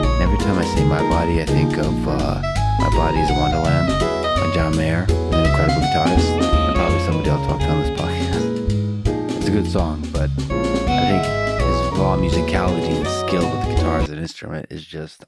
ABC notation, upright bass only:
X:1
M:3/4
L:1/8
Q:"Swing" 1/4=166
K:Ebphr
V:1 name="Upright bass" clef=bass
B,,,2 =F,,2 D,, z | E,,2 D,, z B,,,2 | G,,,2 A,,,2 (3B,,, G,,, F,,, | C,,2 (3D,, C,, G,,, F,,2 |
G,, z A,,2 F,,2 | D,,2 G,,2 F,,2 | E,, z =F,,2 D,,2 | E,,2 =F,,2 B,,2 |
A,,2 B,,2 =F,,2 | E,,2 D,,2 B,,,2 | G,,,2 A,,,2 C,,2 | D,,2 E,,2 F,,2 |
G,,2 A,,2 F,,2 |]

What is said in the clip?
And every time I say my body, I think of uh, My Body is a Wonderland by John Mayer, who's an incredible guitarist and probably somebody I'll talk to on this podcast. it's a good song, but I think his raw musicality and skill with the guitar as an instrument is just